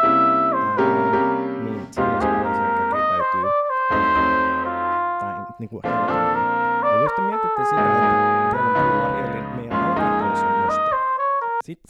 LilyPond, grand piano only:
\new Staff \with { instrumentName = "Grand piano" } { \time 4/4 \key c \phrygian \tempo 4 = 124 <c g bes des' e'>4~ <c g bes des' e'>16 r16 <c g bes des' g'>8 r16 <c g bes des' g'>4~ <c g bes des' g'>16 r8 | \key bes \mixolydian <f, aes bes c' ees' g'>8 <f, aes bes c' ees' g'>4. r2 | <f, ges a c' ees'>8 <f, ges a c' ees'>4. r2 | <bes, f a c' d'>8 <bes, f bes c' d'>4. r2 |
<aes, ges bes ces' ees'>8 <aes, ges bes ces' ees'>4. <des, f aes ces' des' ees'>4. r8 | <ges, f aes bes des'>8 <ges, f aes bes ees'>4. r2 | }